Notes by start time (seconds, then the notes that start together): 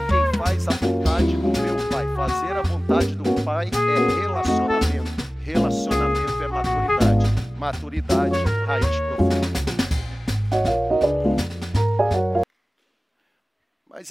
0.09 D#2 C#5, high tom
0.33 high tom
0.45 F2, snare, hi-hat pedal
0.70 snare
0.81 F#2 F#3 A#3 C#4 F4, snare
1.05 kick, crash
1.18 D#2 F3 G3 C4 E4, brush sweep, kick, snare
1.43 F#3 G#3 C#4 F4
1.54 A#1 G#4, kick, snare, hi-hat pedal
1.66 snare
1.78 snare
1.91 C#2, kick, snare
2.16 F#4
2.27 D#2 F#4, brush sweep, kick, snare
2.50 G4
2.63 F2, kick, snare
2.89 A#3 B3 C#4 G4
3.00 G2, kick, snare, hi-hat pedal
3.24 A#3 B3 C#4 F#4, snare
3.36 G#2, brush sweep, kick, snare
3.72 A#2 G#4, kick, snare, hi-hat pedal
3.95 A#3 B3 C#4 F#4, snare
4.08 F#2, kick, snare
4.34 F#4
4.44 F2 A3 C4 D#4 F#4, brush sweep, kick, snare
4.68 A4, muted upright bass stroke
4.81 D#2, kick, snare, hi-hat pedal
5.05 snare
5.18 C2, kick, snare
5.54 A#1 G#3 A#3 C#4 F4, brush sweep, kick, snare
5.78 muted upright bass stroke
5.90 C#2 G#4, kick, snare, hi-hat pedal
6.15 snare
6.27 B1, kick, snare
6.51 F#4
6.64 A#1 F#4, brush sweep, kick, snare
6.77 G#1
6.88 F1 G#4
7.00 G#1 G#3 B3 D4 F4, kick, snare, hi-hat pedal
7.24 snare
7.37 B1, kick, snare
7.73 D#2, brush sweep, kick, snare
7.97 kick
8.09 F2 F#3 G#3 C#4 F4, kick, snare, hi-hat pedal
8.32 C#5, snare
8.45 G#2 A#4, kick, snare
8.67 A#4
8.81 D#2 C#5, brush sweep, kick, snare
9.18 F2 F#3 G#3 C#4 F4
9.30 snare
9.42 snare
9.55 C#2, snare, hi-hat pedal
9.67 A#1, snare
9.79 F#1, snare
9.91 A#1, brush sweep, kick, snare, crash
10.28 G#1, kick, snare, hi-hat pedal
10.51 F#4 C#5 D#5 F#5, snare
10.64 A#1 F4 A#4 C#5 F5, kick, snare
10.90 D#4 F#4 A#4 D#5
11.01 C#2 D4 G#4 B4 D5, brush sweep, kick, snare
11.24 G#3 B3 D4 F4
11.37 F2, kick, snare, hi-hat pedal
11.50 snare
11.61 snare
11.74 G#2 A#4 A#5, kick, snare
11.99 G#4 D5 F5 G#5
12.10 F#2 A#4 F#5, brush sweep, kick, snare
12.14 F#4 C#5
12.35 F4 A#4 C#5 F5